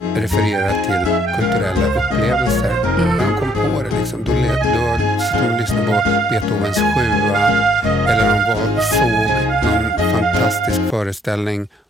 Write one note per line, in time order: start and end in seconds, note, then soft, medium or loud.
0.00 0.30 F2 medium
0.00 0.17 F3 medium
0.00 0.17 C4 medium
0.00 0.17 D#4 medium
0.00 0.18 G#4 medium
0.31 0.66 G2 medium
0.31 0.43 F3 medium
0.31 0.43 C4 medium
0.31 0.44 D#4 medium
0.31 0.43 G#4 medium
0.31 0.53 A#5 medium
0.53 0.67 G5 medium
0.67 1.02 D#2 medium
0.67 0.89 F3 medium
0.67 0.89 C4 medium
0.67 0.89 D#4 medium
0.67 0.89 G#4 medium
0.67 0.89 G#5 medium
0.89 1.03 F5 medium
1.03 1.38 F2 medium
1.03 1.15 F3 medium
1.03 1.15 C4 medium
1.03 1.15 D#4 medium
1.03 1.16 G#4 medium
1.03 1.25 E5 medium
1.26 1.39 G5 loud
1.38 1.74 A#1 medium
1.38 1.61 F3 medium
1.38 1.61 G#3 medium
1.38 1.61 C#4 medium
1.38 1.61 F4 medium
1.38 1.61 A#4 medium
1.38 1.61 F5 medium
1.62 1.75 G#4 medium
1.75 2.10 C#2 medium
1.75 1.86 F3 medium
1.75 1.86 G#3 medium
1.75 1.87 C#4 medium
1.75 1.87 F4 medium
1.75 1.87 A#4 loud
1.75 1.96 C5 medium
1.96 2.10 F5 loud
2.10 2.45 C2 medium
2.10 2.32 F3 medium
2.10 2.32 G#3 medium
2.10 2.32 C#4 medium
2.10 2.32 F4 medium
2.10 2.32 A#4 medium
2.10 2.32 D#5 medium
2.32 2.46 F5 loud
2.46 2.81 A#1 medium
2.46 2.57 F3 medium
2.46 2.58 G#3 medium
2.46 2.58 C#4 medium
2.46 2.58 F4 medium
2.46 2.58 A#4 medium
2.46 2.68 C#5 medium
2.69 2.82 C5 medium
2.83 3.18 F1 medium
2.83 3.04 F3 medium
2.83 3.04 C4 medium
2.83 3.04 D#4 medium
2.83 3.04 G#4 medium
2.83 3.04 A#4 medium
3.04 3.18 A4 medium
3.18 3.53 G1 medium
3.18 3.30 F3 medium
3.18 3.30 C4 medium
3.18 3.30 D#4 medium
3.18 3.39 G#4 medium
3.18 3.30 G#4 medium
3.39 3.53 G4 medium
3.54 3.89 G#1 medium
3.54 3.75 F3 medium
3.54 3.75 C4 medium
3.54 3.76 D#4 medium
3.54 3.67 G#4 medium
3.54 3.76 G#4 medium
3.89 4.25 A#1 medium
3.89 4.01 F3 medium
3.89 4.02 C4 medium
3.89 4.02 D#4 medium
3.89 4.02 G#4 medium
4.26 4.61 C2 medium
4.26 4.47 F3 medium
4.26 4.47 C4 medium
4.26 4.48 D#4 medium
4.26 4.48 G#4 medium
4.48 4.61 D#5 medium
4.60 4.96 D#2 medium
4.60 4.73 F3 medium
4.60 4.74 C4 medium
4.60 4.74 D#4 medium
4.60 5.15 G#5 loud
4.64 4.74 G#4 medium
4.97 5.32 G2 medium
4.97 5.19 F3 medium
4.97 5.19 C4 medium
4.97 5.19 D#4 medium
4.97 5.19 G#4 medium
5.19 5.66 F5 medium
5.33 5.68 G#2 medium
5.33 5.44 F3 medium
5.33 5.45 C4 medium
5.33 5.45 D#4 medium
5.33 5.45 G#4 medium
5.68 6.03 A#2 medium
5.68 5.90 F3 medium
5.68 5.90 G#3 medium
5.68 5.91 C#4 medium
5.68 5.91 F4 medium
5.68 5.91 A#4 medium
5.68 5.90 D#5 medium
5.91 6.37 F5 loud
6.05 6.40 G2 medium
6.05 6.16 F3 medium
6.05 6.16 G#3 medium
6.05 6.16 C#4 medium
6.05 6.17 F4 medium
6.05 6.17 A#4 medium
6.40 6.75 F2 medium
6.40 6.62 F3 medium
6.40 6.62 G#3 medium
6.40 6.62 C#4 medium
6.40 6.63 F4 medium
6.40 6.63 A#4 medium
6.63 6.77 D#5 medium
6.76 7.11 D#2 medium
6.76 6.87 F3 medium
6.76 6.87 G#3 medium
6.76 6.88 C#4 medium
6.76 6.88 F4 medium
6.76 6.88 A#4 medium
6.76 7.30 G#5 loud
7.12 7.47 C#2 medium
7.12 7.33 F3 medium
7.12 7.33 G#3 medium
7.12 7.33 C#4 medium
7.12 7.33 F4 medium
7.12 7.33 A#4 medium
7.34 7.80 F5 loud
7.47 7.82 G#1 medium
7.47 7.59 F3 medium
7.47 7.59 G#3 medium
7.47 7.59 C#4 medium
7.47 7.59 F4 medium
7.47 7.59 A#4 medium
7.83 8.18 F1 medium
7.83 8.04 F3 medium
7.83 8.05 G#3 medium
7.83 8.05 C#4 medium
7.83 8.05 F4 medium
7.83 8.05 A#4 medium
7.83 8.05 D#5 medium
8.06 8.52 F5 loud
8.19 8.39 G1 loud
8.19 8.30 F3 medium
8.19 8.31 G#3 medium
8.19 8.31 C#4 medium
8.19 8.31 F4 medium
8.19 8.31 A#4 medium
8.54 8.89 G#1 medium
8.54 8.76 F3 medium
8.54 8.76 C4 medium
8.54 8.76 D#4 medium
8.54 8.77 G#4 medium
8.77 8.91 D#5 loud
8.91 9.26 A#1 medium
8.91 9.02 F3 medium
8.91 9.02 C4 medium
8.91 9.03 D#4 medium
8.91 9.03 G#4 medium
8.91 9.45 G#5 loud
9.27 9.61 C2 medium
9.27 9.48 F3 medium
9.27 9.48 C4 medium
9.27 9.49 D#4 medium
9.27 9.49 G#4 medium
9.49 9.95 F5 medium
9.61 9.96 D#2 medium
9.61 9.74 F3 medium
9.61 9.74 C4 medium
9.61 9.74 D#4 medium
9.61 9.74 G#4 medium
9.97 10.32 F2 medium
9.97 10.19 F3 medium
9.97 10.19 C4 medium
9.97 10.19 D#4 medium
9.97 10.19 G#4 medium
9.97 10.20 D#5 medium
10.21 10.67 F5 loud
10.33 10.68 G2 medium
10.33 10.45 F3 medium
10.33 10.45 C4 medium
10.33 10.45 D#4 medium
10.33 10.45 G#4 medium
10.68 10.90 F2 medium
10.68 10.90 F3 medium
10.68 10.90 C4 medium
10.68 10.90 D#4 medium
10.68 10.90 G#4 medium